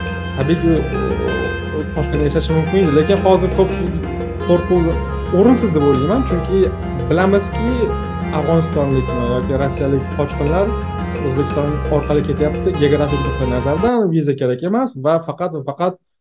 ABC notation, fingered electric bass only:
X:1
M:4/4
L:1/8
Q:1/4=173
K:Fm
V:1 name="Fingered electric bass" clef=bass
F,,3 C,,3 F,,2- | F,,3 D,,3 F,,2- | F,,3 C,,3 F,,2- | F,,3 D,,3 F,,2- |
F,,3 C,,3 F,,2- | F,,3 D,,3 F,,2- | F,,3 C,,3 F,,2- | F,,3 D,,3 F,,2- |
F,,3 C,,3 F,,2- | F,,3 D,,3 F,,2 |]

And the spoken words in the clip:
tabiiyki toshkentda yashashi mumkin edi. Lekin hozir ko'pchilik qo'rquv o'rinsiz deb o'ylayman. Chunki bilamizki afg'onistonlikmi yoki rossiyalik qochqinlar o'zbekiston orqali ketyapti. Geografik nuqtai nazardan viza kerak emas va faqat va faqat